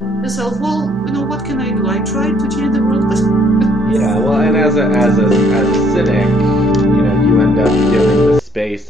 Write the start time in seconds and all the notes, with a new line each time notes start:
Already playing: C2 B2 G3 A3 E4
1.33 D4
3.35 A4
5.31 G4
7.66 F#4
8.00 A4